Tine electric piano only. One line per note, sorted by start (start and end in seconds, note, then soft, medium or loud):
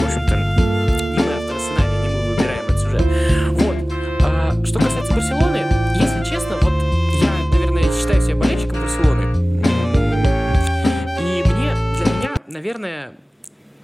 0.00 0.53 A#3 medium
0.00 0.54 F4 medium
0.00 0.54 A4 medium
0.56 2.95 A#3 medium
0.56 2.95 F4 medium
0.56 2.95 A4 medium
2.98 5.36 E4 medium
2.98 5.36 F4 medium
2.98 5.37 C5 medium
5.40 7.48 E4 medium
5.40 7.48 F4 medium
5.40 7.48 C5 medium
7.51 7.82 E4 medium
7.51 7.82 F4 medium
7.51 7.82 C5 medium
7.82 9.89 D4 medium
7.82 9.90 G#4 medium
7.82 9.90 C5 medium
9.93 10.24 D4 medium
9.93 10.24 G#4 soft
9.93 10.24 A#4 medium
10.23 12.37 C#4 medium
10.23 12.37 G4 medium
10.23 12.37 C#5 medium